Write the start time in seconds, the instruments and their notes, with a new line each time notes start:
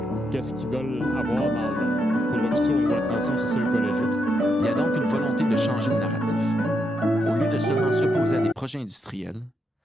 Already playing: grand piano D2 F#3, cello D2, soft synth lead A4
0.11 grand piano A2
0.25 grand piano D3
0.49 grand piano F#3
0.63 grand piano A3
0.87 grand piano D3
1.01 grand piano D2, soft synth lead B3, bagpipes B4, five-string banjo B4
1.25 soft synth lead A3, bagpipes A4, five-string banjo A4
1.37 grand piano F#3 A3 D4, soft synth lead D4, bagpipes D5, five-string banjo D5
1.61 soft synth lead C#4, bagpipes C#5, five-string banjo C#5
1.75 grand piano F#3 A3 D4, soft synth lead B3, bagpipes B4, five-string banjo B4
1.98 soft synth lead A3, bagpipes A4, five-string banjo A4
2.10 grand piano F#3 A3, bagpipes B4 C#5
2.14 soft synth lead B3, grand piano D4, five-string banjo B4
2.38 soft synth lead A3, bagpipes A4, five-string banjo A4
2.51 grand piano D2, soft synth lead D4, bagpipes D5, five-string banjo D5
2.86 grand piano F#3, bagpipes C#5 E5
2.90 grand piano B3 D4, soft synth lead C#4, five-string banjo C#5
3.09 bagpipes E5
3.14 soft synth lead B3, five-string banjo B4, bagpipes B4
3.24 grand piano F#3 B3 D4, soft synth lead B3, bagpipes B4 C#5, five-string banjo B4
3.50 soft synth lead A3, bagpipes A4, five-string banjo A4
3.58 bagpipes B4
3.62 grand piano F#3, soft synth lead B3, bagpipes A4 B4, five-string banjo B4
3.66 grand piano B3 D4
3.86 soft synth lead B3, five-string banjo B4, bagpipes C#5
3.90 bagpipes B4
4.00 grand piano G2, soft synth lead B3, five-string banjo B4, bagpipes B4 C#5
4.23 soft synth lead A3, five-string banjo A4, bagpipes C#5
4.27 bagpipes A4
4.39 grand piano G3 A3 B3, soft synth lead D4, five-string banjo D5, bagpipes D5 E5
4.63 soft synth lead C#4, five-string banjo C#5, bagpipes C#5 E5
4.75 grand piano G3 A3 B3, soft synth lead B3, five-string banjo B4, bagpipes B4 E5
5.01 soft synth lead A3, five-string banjo A4, bagpipes A4
5.13 grand piano G3 A3 B3, soft synth lead B3, five-string banjo B4, bagpipes B4 C#5
5.39 soft synth lead A3, five-string banjo A4, bagpipes A4
5.46 soft synth lead A3, five-string banjo A4, bagpipes A4
5.53 grand piano A2, soft synth lead C#4, five-string banjo C#5, bagpipes C#5
5.78 bagpipes C#5 E5
5.84 soft synth lead B3, five-string banjo B4, bagpipes B4
5.90 grand piano E3 A3 C#4, soft synth lead C#4, five-string banjo C#5, bagpipes C#5
6.21 soft synth lead A3, five-string banjo A4, bagpipes A4
6.27 grand piano E3 A3 C#4, soft synth lead A3, five-string banjo A4, bagpipes A4
6.58 soft synth lead B3, bagpipes B4, five-string banjo B4
6.64 grand piano E3 A3 C#4, soft synth lead C#4, five-string banjo C#5, bagpipes C#5
6.98 grand piano A2, five-string banjo E5, bagpipes F#5
7.02 soft synth lead E4, bagpipes E5
7.17 bagpipes F#5 G#5
7.26 soft synth lead E4, five-string banjo E5, bagpipes E5
7.39 grand piano E3 A3 D4, soft synth lead D4, five-string banjo D5, bagpipes D5
7.64 soft synth lead G4, five-string banjo G5
7.77 grand piano E3 A3 D4, soft synth lead F#4, five-string banjo F#5, bagpipes F#5
7.90 five-string banjo F#5
8.02 five-string banjo F#5
8.15 grand piano E3 A3 D4, soft synth lead E4, five-string banjo E5, bagpipes E5
8.38 five-string banjo F#5
8.50 bagpipes F#5